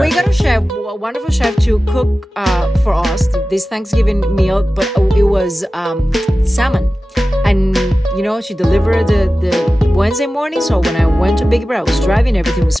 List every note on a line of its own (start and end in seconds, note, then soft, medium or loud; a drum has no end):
0.11 0.31 B4 medium
0.11 snare loud
0.11 clap medium
0.26 kick loud
0.40 0.67 E2 loud
0.40 0.51 G#4 medium
0.40 kick medium
0.70 0.80 B4 medium
1.15 1.24 B4 medium
1.28 1.43 B1 loud
1.43 1.53 G#4 medium
1.43 snare loud
1.43 clap medium
1.58 1.99 C#2 loud
1.58 kick loud
1.87 1.98 G#4 medium
2.03 2.15 C#2 loud
2.46 3.30 G#1 medium
2.46 2.57 B4 medium
2.46 snare loud
2.46 clap medium
2.62 2.71 C#5 medium
2.75 kick medium
3.04 3.15 B4 medium
3.04 snare loud
3.04 clap medium
3.21 kick medium
3.34 3.76 C#5 medium
3.93 4.34 A1 loud
3.93 4.04 C#5 loud
3.93 kick loud
4.22 4.33 B4 medium
4.38 4.78 G#1 medium
4.38 4.58 C#5 medium
4.38 kick loud
4.81 5.01 B4 medium
4.81 snare medium
4.81 clap medium
4.97 kick loud
5.11 5.38 A1 loud
5.11 5.21 A4 medium
5.11 kick medium
5.40 5.51 B4 medium
5.85 5.95 B4 medium
5.99 6.13 E1 loud
6.14 6.24 A4 medium
6.14 snare loud
6.14 clap medium
6.28 6.69 B1 loud
6.28 kick loud
6.58 6.68 C#5 medium
6.74 6.86 B1 loud
6.74 kick loud
7.17 8.01 F#1 medium
7.17 7.27 B4 medium
7.17 snare loud
7.17 clap medium
7.32 7.42 C#5 medium
7.46 kick medium
7.75 7.86 B4 medium
7.75 snare loud
7.75 clap medium
7.91 kick medium
8.05 8.47 C#5 medium
8.63 9.05 E2 loud
8.63 9.18 B3 medium
8.63 9.18 D#4 medium
8.63 9.18 E4 medium
8.63 9.18 G#4 loud
8.63 8.74 C#5 loud
8.63 kick loud
8.93 9.03 B4 medium
9.09 9.48 D#2 loud
9.09 9.29 C#5 medium
9.09 kick loud
9.52 9.69 B3 medium
9.52 9.69 D#4 medium
9.52 9.69 E4 medium
9.52 9.69 G#4 medium
9.52 9.72 B4 medium
9.52 snare loud
9.52 clap medium
9.68 kick loud
9.81 10.08 E2 loud
9.81 9.92 G#4 medium
9.81 kick medium
10.11 10.21 B4 medium
10.56 10.71 B3 medium
10.56 10.71 D#4 medium
10.56 10.71 E4 medium
10.56 10.71 G#4 medium
10.56 10.65 B4 medium
10.70 10.84 B1 loud
10.85 10.94 G#4 medium
10.85 snare loud
10.85 clap medium
10.99 11.40 C#2 loud
10.99 11.53 C#4 medium
10.99 11.53 D#4 medium
10.99 11.53 E4 medium
10.99 11.54 G#4 loud
10.99 kick loud
11.28 11.39 G#4 medium
11.44 11.57 C#2 loud
11.87 12.71 G#1 medium
11.87 12.04 C#4 medium
11.87 12.04 D#4 medium
11.87 12.04 E4 medium
11.87 12.04 G#4 medium
11.87 11.98 B4 medium
11.87 snare loud
11.87 clap medium
12.03 12.12 C#5 medium
12.16 kick medium
12.46 12.57 B4 medium
12.46 snare loud
12.46 clap medium
12.62 kick medium